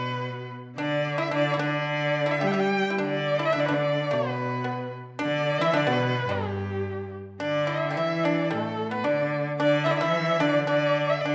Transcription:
Already playing: B2 B3 B4
0.77 D3 D4 D5
1.18 E4 E5
1.31 D3 D4 D5
1.54 E4
1.59 D3 D4 D5
2.26 E4
2.31 E5
2.41 G3 G4
2.47 G5
2.51 G4 E5
2.60 G5
2.90 E4
2.98 D3 D4
3.06 D5
3.39 E4
3.45 E5
3.53 D4
3.57 D3 D5
3.66 D4 B4
3.71 D3 D5
4.11 B2 B3 B4
4.64 B3
5.19 D3 D4 D5
5.59 E3 E4 E5
5.73 D3 D4 D5
5.87 B2 B3
5.92 B4
6.28 G2 G3 G4
7.40 D3 D4 D5
7.67 E4 E5
7.91 G4
7.97 E3 E4 E5
8.19 E5
8.24 D4 D5
8.51 A2 A3 A4
8.91 B3 B4
9.04 D3 D4 D5
9.59 D3 D4 D5
9.84 E4 E5
9.91 D5
9.97 E4 E5
10.02 E3
10.40 D3 D4 D5
10.66 D3 D4 D5
11.10 E5
11.21 D5
11.25 D3 D4

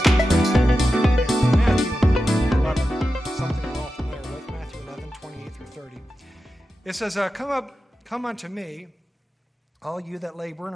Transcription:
Already playing: G3 F#5 D6
0.06 G3 B3 D4 F#4, kick, clap, tambourine, shaker
0.19 E5, tambourine, shaker
0.30 E2 G3 B3 D4 E4, open hi-hat, shaker
0.44 tambourine, shaker
0.54 B1 A3 B3 D4 F#4 A5, kick
0.69 B3
0.79 B1 D4, open hi-hat
0.93 A3 B3 D4 F#4
1.04 B3, kick
1.18 B4
1.28 A3 B3 D4 F#4, muted fingered electric bass stroke, open hi-hat
1.43 B2
1.53 muted fingered electric bass stroke, kick
1.67 F#2 A3 B3 D4 F#4
1.78 D4, open hi-hat
1.92 muted fingered electric bass stroke
2.02 F#2 A3 B3 D4 F#4, kick
2.16 A1 B4
2.27 A2 F#3 A3 B3 D4 E4, open hi-hat
2.41 B1
2.52 C2 C4 D4 E4 F#4 B4 F#5 D6 E6, kick
2.65 C4
2.76 C2 E4, kick, open hi-hat
2.90 B3 D4 E4 F#4
3.01 C4, kick
3.15 C5
3.25 D4 E4 F#4, muted fingered electric bass stroke, open hi-hat
3.39 C3
3.50 kick
3.63 B3 C4 D4 E4 F#4, muted fingered electric bass stroke
3.75 C2 E4, open hi-hat
3.88 muted fingered electric bass stroke
3.98 C2 B3 D4 E4 F#4, kick
4.13 C2 C5
4.24 C2 G3 B3 D4 E4 F#4, open hi-hat
4.48 A1 B3 C4 D4 G4 A4 G5 C6, kick
4.62 A4
4.73 A1 C5, open hi-hat
4.86 B3 C4 D4 G4
4.98 A4, kick
5.12 A5
5.22 C4 D4 G4, muted fingered electric bass stroke, open hi-hat
5.36 A2
5.47 muted fingered electric bass stroke, kick
5.60 F#2 B3 C4 D4 G4 A4
5.72 C5, open hi-hat
5.85 muted fingered electric bass stroke
5.96 E2 B3 C4 D4 G4, kick
6.10 G1 A5
6.20 E2 G3 B3 D4 E4 F#5, open hi-hat
6.35 E2
6.45 E2 G3 B3 D4 E4 F#4, kick
6.60 E4
6.70 E2 G4, kick, open hi-hat
6.83 G3 B3 D4 F#4
6.95 E4, kick
7.09 E5
7.18 G3 B3 D4 F#5, muted fingered electric bass stroke, open hi-hat
7.33 E1
7.44 kick
7.57 G3 B3 D4 E4 F#4
7.67 G3 B3 D4 G4, open hi-hat
7.93 E5, kick
8.06 G3 B3 D4 E4 F#5
8.18 A2 D4, open hi-hat
8.31 G2

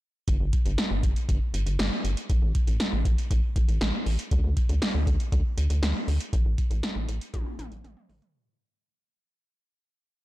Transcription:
0.28 G1, kick, closed hi-hat
0.40 G1
0.53 kick, closed hi-hat
0.66 G1, closed hi-hat
0.78 snare, closed hi-hat
0.91 G1
1.03 G1, kick, closed hi-hat
1.16 closed hi-hat
1.29 G1, kick, closed hi-hat
1.54 G1, closed hi-hat
1.66 G1, closed hi-hat
1.79 G1, snare, closed hi-hat
2.04 G1, closed hi-hat
2.17 closed hi-hat
2.30 A1, kick, closed hi-hat
2.42 A1
2.55 kick, closed hi-hat
2.67 A1, closed hi-hat
2.80 snare, closed hi-hat
2.93 A1
3.05 A1, kick, closed hi-hat
3.18 closed hi-hat
3.31 A1, kick, closed hi-hat
3.56 A1, kick, closed hi-hat
3.68 A1, closed hi-hat
3.81 A1, snare, closed hi-hat
4.06 A1, open hi-hat
4.19 closed hi-hat
4.31 D2, kick, closed hi-hat
4.44 D2
4.57 kick, closed hi-hat
4.69 D2, closed hi-hat
4.82 snare, closed hi-hat
4.95 D2
5.07 D2, kick, closed hi-hat
5.20 closed hi-hat
5.32 D2, kick, closed hi-hat
5.58 D2, closed hi-hat
5.70 D2, closed hi-hat
5.82 D2, snare, closed hi-hat
6.08 D2, open hi-hat
6.21 closed hi-hat
6.33 A1, kick, closed hi-hat
6.45 A1
6.58 kick, closed hi-hat
6.71 A1, closed hi-hat
6.83 snare, closed hi-hat
6.96 A1
7.08 A1, closed hi-hat
7.21 closed hi-hat
7.34 A1, kick, closed hi-hat, high tom
7.59 A1, closed hi-hat, mid tom
7.72 A1, closed hi-hat
7.84 A1, closed hi-hat, mid tom
7.97 mid tom
8.09 A1, floor tom, open hi-hat
8.22 closed hi-hat, floor tom

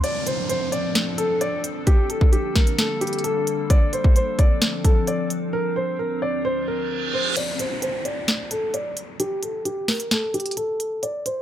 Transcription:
0.04 F3 C4 D4 A4 D5, closed hi-hat, downlifter
0.27 C5, closed hi-hat
0.49 C5, closed hi-hat
0.72 D5, closed hi-hat
0.95 snare, closed hi-hat
1.18 A4, closed hi-hat
1.41 D5, closed hi-hat
1.64 closed hi-hat
1.87 D3 G3 A#3 G4, kick, closed hi-hat
2.10 A4, closed hi-hat
2.21 kick
2.32 G4, closed hi-hat
2.55 A#4, kick, snare, closed hi-hat
2.67 closed hi-hat
2.78 A4, snare, closed hi-hat
3.01 G4, closed hi-hat
3.07 closed hi-hat
3.13 closed hi-hat
3.19 closed hi-hat
3.24 A4, closed hi-hat
3.47 closed hi-hat
3.70 F3 C4 D5, kick, closed hi-hat
3.93 C5, closed hi-hat
4.04 kick
4.16 C5, closed hi-hat
4.39 D5, kick, closed hi-hat
4.62 snare, closed hi-hat
4.85 A4, kick, closed hi-hat
5.07 D5, closed hi-hat
5.30 closed hi-hat
5.53 D2 C4 A#4
5.76 C5
5.99 A#4
6.22 D5
6.45 C5, reverse cymbal
6.68 A#4
7.13 C5
7.36 D5, closed hi-hat, crash, downlifter
7.59 C5, closed hi-hat
7.82 C5, closed hi-hat
8.05 D5, closed hi-hat
8.28 snare, closed hi-hat
8.51 A4, closed hi-hat
8.74 D5, closed hi-hat
8.97 closed hi-hat
9.20 G4, closed hi-hat
9.43 A4, closed hi-hat
9.65 G4, closed hi-hat
9.88 A#4, snare, closed hi-hat, open hi-hat
10.00 closed hi-hat
10.11 A4, snare, closed hi-hat
10.34 G4, closed hi-hat
10.40 closed hi-hat
10.46 closed hi-hat
10.51 closed hi-hat
10.57 A4, closed hi-hat
10.80 closed hi-hat
11.03 D5, closed hi-hat
11.26 C5, closed hi-hat

